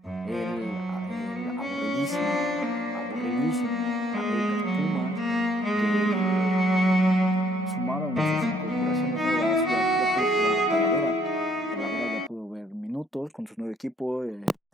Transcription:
\new Staff \with { instrumentName = "Cello" } { \time 4/4 \key fis \major \tempo 4 = 59 fis,16 eis16 fis8 ais16 b16 cis'8 <eis d'>8 ais8 b8 ais8 | gis8 fis8 ais8 gis8 fis4.~ fis16 r16 | \key dis \phrygian dis16 ais16 b8 dis'16 e'16 fis'8 gis'8 e'8 dis'8 cis'8 | }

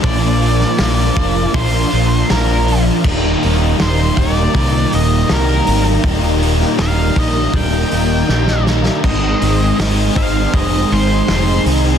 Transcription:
<<
  \new Staff \with { instrumentName = "Ambient pad" } { \time 4/4 \key ees \major \tempo 4 = 80 <d' bes' f'' bes''>1 | <ees' bes' g'' bes''>1~ | <ees' bes' g'' bes''>1 | <ees' c'' aes'' c'''>1 | }
  \new Staff \with { instrumentName = "Lead electric guitar" } { \time 4/4 \key ees \major d''2 c''4 bes'8. r16 | r4 c''8 d''4 ees''8 bes'8. r16 | r4 f''8 ees''8 g''4. r8 | ees''4 r8 f''8 ees''8 c''4 r8 | }
  \new Staff \with { instrumentName = "Overdriven electric guitar" } { \time 4/4 \key ees \major <bes, f bes d' f'>8 <bes d' f'>8 <f bes d' f'>8 <bes d' f'>8 <bes, f bes d' f'>8 <bes d' f'>8 <f bes d' f'>8 <bes d' f'>8 | <ees, bes, ees g bes ees'>8 <ees g bes ees'>8 <ees g bes ees'>8 <ees g bes ees'>8 <ees, bes, ees g bes ees'>8 <ees g bes ees'>8 <ees g bes ees'>8 <ees g bes ees'>8 | <ees, bes, ees g bes ees'>8 <ees g bes ees'>8 <ees g bes ees'>8 <ees g bes ees'>8 <ees, bes, ees g bes ees'>8 <ees g bes ees'>8 <ees g bes ees'>8 <ees g bes ees'>8 | <aes, ees aes c' ees'>8 <aes c' ees'>8 <ees aes c' ees'>8 <aes c' ees'>8 <aes, ees aes c' ees'>8 <aes c' ees'>8 <ees aes c' ees'>8 <aes c' ees'>8 | }
  \new Staff \with { instrumentName = "Overdriven electric guitar" } { \time 4/4 \key ees \major <bes, f bes d' f'>4 <f bes d' f'>8 <bes d' f'>8 <bes, f bes d' f'>4 <f bes d' f'>4 | <ees, bes, ees g bes ees'>4 <ees g bes ees'>8 <ees g bes ees'>8 <ees, bes, ees g bes ees'>4 <ees g bes ees'>4 | <ees, bes, ees g bes ees'>4 <ees g bes ees'>8 <ees g bes ees'>8 <ees, bes, ees g bes ees'>4 <ees g bes ees'>4 | <aes, ees aes c' ees'>4 <ees aes c' ees'>8 <aes c' ees'>8 <aes, ees aes c' ees'>4 <ees aes c' ees'>4 | }
  \new Staff \with { instrumentName = "Picked electric bass" } { \clef bass \time 4/4 \key ees \major bes,,4 bes,,8 f,,8 bes,,8 bes,,8 bes,,4 | ees,,8 ees,,8 ees,,8 ees,,8 c,8 ees,,8 c,8 aes,,8 | ees,,4 ees,,8 bes,,8 ees,,8 ees,,8 bes,,4 | aes,,8 aes,,8 aes,,8 aes,,8 f,,8 aes,,8 f,,8 c,8 | }
  \new DrumStaff \with { instrumentName = "Drums" } \drummode { \time 4/4 <hho bd>8 hho16 sn16 <hho sn>8 <hho bd>8 <hho bd>8 hho8 <hho sn>8 hho8 | <cymc bd>8 hho8 <hho sn>8 <hho bd>8 <hho bd>8 hho8 <hho sn>8 hho8 | <hho bd>8 hho16 sn16 <hho sn>8 <hho bd>8 <hho bd>8 hho8 sn16 sn16 sn16 sn16 | <cymc bd>8 hho8 <hho sn>8 <hho bd>8 <hho bd>8 hho8 <hho sn>8 hho8 | }
>>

